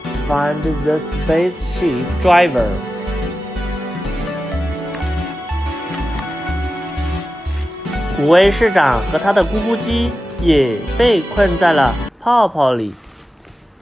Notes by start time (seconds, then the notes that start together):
Already playing: E4 F#4 A5 C#6
0.04 G3 B3 F#4 A4, high conga
0.14 G1 G3 A3 B3 F#4 B4, low conga, shaker
0.29 low conga, shaker
0.39 shaker
0.52 A4
0.63 G1, high conga, shaker
0.78 F#5, shaker
0.88 shaker
1.12 G1 G3 B3 F#4 A4, shaker
1.26 G3 B3 F#4 A4, high conga, shaker
1.36 shaker
1.61 G1, shaker
1.75 G3 B3 F#4 A4, shaker
1.84 shaker
2.00 high conga
2.09 D2, low conga, shaker
2.24 low conga, shaker
2.33 shaker
2.58 G1, high conga, shaker
2.73 shaker
2.83 shaker
3.06 G1 G3 B3 F#4 A4, shaker
3.21 G3 B3 F#4 A4, high conga, shaker
3.31 shaker
3.55 G1 G3 B3 F#4 B4, shaker
3.70 shaker
3.80 shaker
3.95 high conga
4.04 D1 E3 C#4 D4 A4, low conga, shaker
4.19 low conga, shaker
4.27 E4 F#4 D5 C#6, shaker
4.47 C#6
4.52 D2 E5, high conga, shaker
4.69 shaker
4.77 shaker
5.00 D2 E3 C#4 D4 F#4 F#5, shaker
5.17 E3 C#4 D4 F#4, high conga, shaker
5.27 shaker
5.49 D2 A5, shaker
5.65 E3 C#4 D4 F#4, shaker
5.75 shaker
5.90 high conga
5.98 A1 A5, low conga, shaker
6.14 low conga, shaker
6.22 F#5, shaker
6.47 D2 F#5, high conga, shaker
6.63 shaker
6.73 shaker
6.97 D2 E3 C#4 D4 F#4, shaker
7.12 E3 C#4 D4 F#4, high conga, shaker
7.22 shaker
7.46 D2, shaker
7.61 shaker
7.70 shaker
7.85 G3 B3 F#4 A4, high conga
7.93 G1 G3 B3 F#4 A4 F#5, low conga, shaker
8.09 low conga, shaker
8.16 B4, shaker
8.43 G1, high conga, shaker
8.58 A5, shaker
8.67 F#5, shaker
8.92 G1 G3 B3 F#4 A4, shaker
9.07 G3 B3 F#4 A4, high conga, shaker
9.15 E5, shaker
9.41 G1, shaker
9.55 G3 B3 F#4 A4 D5, shaker
9.65 shaker
9.80 high conga
9.89 D2 C#5, low conga, shaker
10.04 low conga, shaker
10.14 C#4 G4 A4, shaker
10.38 A1, high conga, shaker
10.46 C#6
10.53 shaker
10.60 B5, shaker
10.87 A1 A3 C#4 G4 B4, shaker
11.02 A3 C#4 G4 B4, high conga, shaker
11.12 shaker
11.36 A1 A3 C#4 G4 C#5, shaker
11.51 shaker
11.61 shaker
11.75 high conga
11.85 A1 E3 C#4 D4 A4, low conga, shaker
11.99 low conga, shaker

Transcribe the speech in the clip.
find the spaceship driver. 古威市长和他的咕咕鸡也被困在了泡泡里。